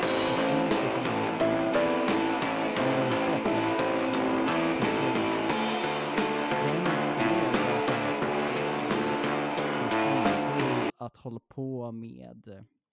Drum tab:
CC |x---------------|----------------|x---------------|----------------|
RD |--x-x-x-x-x-x-x-|x-x-x-x-x-x-x-x-|--x-x-x-x-x-x-x-|x-x-x-x-x-x-x-x-|
SD |----o--o----o---|----o-------o---|----o-------o---|----o-------o---|
BD |o-----o-------o-|o-----o-------o-|o-----o-------o-|o-----o-------o-|